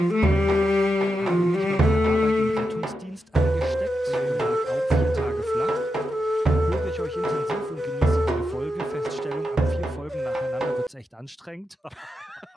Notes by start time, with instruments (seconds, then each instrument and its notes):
Already playing: cello F3, ney F4
0.11 cello A3, ney A4
0.23 cello G3, ney G4, darbuka dum, frame drum
0.49 darbuka tek, frame drum
1.01 darbuka tek, frame drum
1.26 cello F3, ney F4, darbuka tek, frame drum
1.54 cello G3, ney G4
1.79 cello A3, ney A4, darbuka dum, frame drum
2.04 darbuka tek, frame drum
2.57 darbuka tek, frame drum
2.83 darbuka tek, frame drum
3.09 darbuka ka
3.35 ney B4, darbuka dum, frame drum
3.61 ney C5, darbuka tek, frame drum
3.87 ney B4
4.13 darbuka tek, frame drum
4.40 ney A4, darbuka tek, frame drum
4.65 ney C5, darbuka ka
4.90 ney B4, darbuka dum, frame drum
5.16 ney G#4, frame drum
5.43 ney A#4
5.47 ney A4
5.69 darbuka tek, frame drum
5.76 ney B4
5.94 ney A4, darbuka tek, frame drum
6.02 ney G#4
6.09 ney A4 A#4
6.20 darbuka ka
6.45 ney A4, darbuka dum, frame drum
6.72 ney C5, darbuka tek, frame drum
6.78 ney B4
6.99 ney A4
7.06 ney B4
7.13 ney A4
7.24 darbuka tek, frame drum
7.50 ney G#4, darbuka tek, frame drum
7.76 ney B4, darbuka ka
8.01 ney A4, darbuka dum, frame drum
8.27 ney F4, darbuka tek, frame drum
8.53 ney G#4, darbuka ka
8.80 darbuka tek, frame drum
8.90 ney A4
9.05 ney G#4, darbuka tek, frame drum
9.18 darbuka ka
9.31 darbuka tek
9.45 darbuka ka
9.57 ney C5, darbuka dum, frame drum
9.83 darbuka tek, frame drum
10.09 ney C5 D5
10.35 darbuka tek
10.61 ney B4, darbuka tek, frame drum